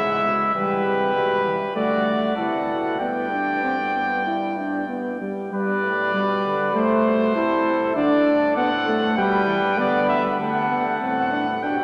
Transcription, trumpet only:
0.00 0.54 E4 medium
0.55 1.74 G4 medium
1.76 2.06 F#4 medium
2.06 2.36 F#4 medium
2.36 2.98 A4 medium
3.00 5.17 D5 medium
5.54 6.11 B4 medium
6.15 6.75 B4 medium
6.76 7.35 C5 medium
7.37 7.95 A4 medium
7.96 9.14 A4 medium
9.17 9.77 B4 medium
9.78 10.39 B4 medium
10.41 11.59 A4 medium
11.64 11.84 G4 medium

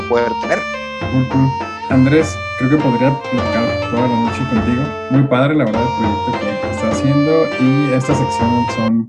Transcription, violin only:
0.00 0.11 G4 medium
0.14 0.45 A#4 medium
0.43 0.75 D5 medium
0.74 1.32 C5 medium
1.31 1.63 A#4 medium
1.62 1.79 A4 medium
1.77 1.91 A#4 medium
1.91 2.23 C5 medium
2.21 2.78 D5 medium
2.79 3.20 A#4 medium
3.22 3.39 C5 medium
3.38 3.84 D5 loud
3.82 3.98 A4 medium
3.97 4.30 A#4 medium
4.28 5.16 A4 medium
5.77 6.37 A#4 medium
6.35 6.43 C5 medium
6.41 6.51 D5 medium
6.50 6.81 C5 medium
6.80 6.92 D5 medium
6.93 7.54 D5 loud
7.53 7.96 G4 medium
8.03 8.11 C5 medium
8.09 8.70 A#4 medium
8.69 8.88 C5 medium

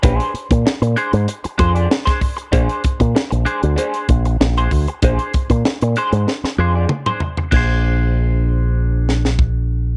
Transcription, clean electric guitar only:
0.03 0.15 C#4 loud
0.03 0.16 G4 loud
0.03 0.17 B4 loud
0.15 0.32 D4 loud
0.15 0.33 G#4 loud
0.15 0.33 C5 loud
0.52 muted clean electric guitar stroke soft
0.66 muted clean electric guitar stroke soft
0.82 muted clean electric guitar stroke medium
0.96 1.16 D4 medium
0.96 1.13 G#4 medium
0.96 1.12 C5 loud
1.13 muted clean electric guitar stroke soft
1.28 muted clean electric guitar stroke soft
1.44 muted clean electric guitar stroke soft
1.58 1.74 D4 medium
1.58 1.74 G#4 medium
1.58 1.75 C5 medium
1.75 1.89 D4 medium
1.75 1.89 G#4 medium
1.75 1.89 D5 medium
1.90 muted clean electric guitar stroke soft
2.06 2.20 D4 medium
2.06 2.21 G#4 medium
2.06 2.21 C5 medium
2.21 muted clean electric guitar stroke soft
2.37 muted clean electric guitar stroke soft
2.52 2.81 D4 loud
2.52 2.82 G#4 medium
2.52 2.82 C5 loud
3.00 muted clean electric guitar stroke soft
3.15 muted clean electric guitar stroke soft
3.31 muted clean electric guitar stroke soft
3.45 3.65 D4 medium
3.45 3.62 G#4 medium
3.45 3.61 C5 medium
3.62 muted clean electric guitar stroke soft
3.76 4.06 D4 medium
3.76 4.06 G#4 medium
3.76 4.07 C5 medium
4.09 muted clean electric guitar stroke soft
4.26 muted clean electric guitar stroke soft
4.41 muted clean electric guitar stroke soft
4.58 4.71 D4 medium
4.58 4.71 G#4 medium
4.58 4.71 C5 medium
4.72 muted clean electric guitar stroke soft
4.88 muted clean electric guitar stroke medium
5.03 5.31 D4 medium
5.03 5.32 G#4 medium
5.03 5.32 C5 loud
5.51 muted clean electric guitar stroke soft
5.66 muted clean electric guitar stroke soft
5.83 muted clean electric guitar stroke soft
5.97 6.15 D4 medium
5.97 6.13 G#4 medium
5.97 6.12 C5 loud
6.13 muted clean electric guitar stroke soft
6.27 muted clean electric guitar stroke medium
6.45 muted clean electric guitar stroke soft
6.58 6.74 D4 medium
6.58 6.74 G#4 medium
6.58 6.75 C5 medium
6.75 6.89 D4 soft
6.75 6.89 G#4 medium
6.75 6.89 D5 medium
6.90 muted clean electric guitar stroke soft
7.06 7.20 D4 medium
7.06 7.21 G#4 medium
7.06 7.21 C5 medium
7.21 muted clean electric guitar stroke soft
7.38 muted clean electric guitar stroke soft
7.51 9.96 D4 medium
7.51 9.96 G#4 medium
7.56 9.96 C5 medium

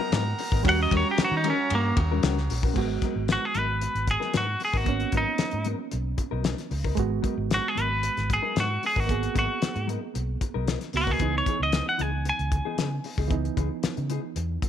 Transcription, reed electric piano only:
0.00 0.60 A#3 medium
0.00 0.61 B3 medium
0.00 0.62 F#4 medium
0.63 2.71 G3 medium
0.63 2.72 C#4 medium
0.63 2.73 F#4 medium
2.74 4.82 G#3 medium
2.74 4.83 B3 medium
2.78 4.84 F#4 medium
4.85 6.93 A#3 medium
4.85 6.94 B3 medium
4.85 6.95 C#4 medium
6.95 9.04 G#3 medium
6.95 9.05 B3 medium
6.99 9.06 F#4 medium
9.07 10.89 A#3 medium
9.07 10.90 B3 medium
9.07 10.91 G#4 medium
10.94 11.20 A#3 soft
10.94 11.19 B3 soft
10.94 11.21 F#4 medium
11.18 13.26 E3 medium
11.18 13.27 B3 medium
11.18 13.28 D#4 medium
13.28 14.68 E3 medium
13.28 14.68 B3 medium
13.32 14.68 D#4 medium

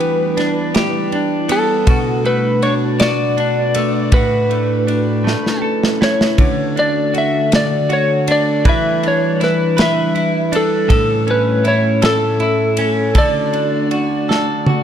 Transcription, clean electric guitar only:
0.00 1.87 E3 medium
0.00 1.49 B3 medium
0.00 0.37 D4 medium
0.00 0.73 G4 medium
0.37 1.12 D4 medium
0.75 1.87 G4 medium
1.13 2.63 D4 medium
1.49 2.24 B3 medium
1.87 4.12 B2 medium
1.87 3.00 F#4 medium
2.25 3.75 A3 medium
2.63 3.36 D4 medium
3.00 4.12 F#4 medium
3.37 4.20 D4 medium
3.76 4.49 A3 medium
4.13 5.33 A2 medium
4.13 5.33 F#4 medium
4.50 5.24 A3 medium
4.87 5.33 D4 medium
5.24 8.65 A3 medium
5.62 7.13 A4 soft
6.01 6.46 E4 medium
6.38 8.68 D3 medium
6.76 8.28 D4 medium
7.14 7.88 F#4 medium
7.89 8.73 F#4 medium
8.28 9.03 D4 medium
8.65 12.15 E3 medium
8.65 9.76 B4 medium
9.03 10.51 D4 medium
9.40 10.15 E4 medium
9.77 10.88 B4 medium
10.15 11.64 E4 medium
10.52 10.97 D4 medium
10.88 13.14 A2 medium
10.88 12.02 A4 medium
11.27 12.77 C#4 medium
11.64 12.39 E4 medium
12.02 13.15 A4 medium
12.40 13.23 E4 medium
12.79 13.23 C#4 medium
13.15 14.83 D3 medium
13.15 14.29 A4 medium
13.53 14.83 D4 medium
13.91 14.67 F#4 medium
14.29 14.83 A4 medium
14.67 14.83 F#4 medium

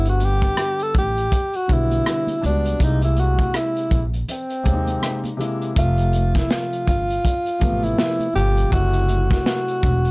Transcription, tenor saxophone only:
0.09 0.26 F#4 loud
0.24 0.84 G4 loud
0.83 0.96 A4 loud
0.98 1.57 G4 loud
1.56 1.74 F#4 loud
1.73 2.45 E4 loud
2.46 2.85 D4 medium
2.84 3.03 D#4 medium
3.05 3.21 E4 medium
3.20 3.58 F#4 medium
3.57 4.04 E4 medium
4.31 5.37 C4 medium
5.79 6.38 F4 loud
6.37 6.54 E4 medium
6.52 6.88 F4 medium
6.89 7.85 F4 medium
7.84 8.35 E4 medium
8.36 8.70 G4 loud
8.72 9.27 F#4 loud
9.32 10.11 F#4 medium

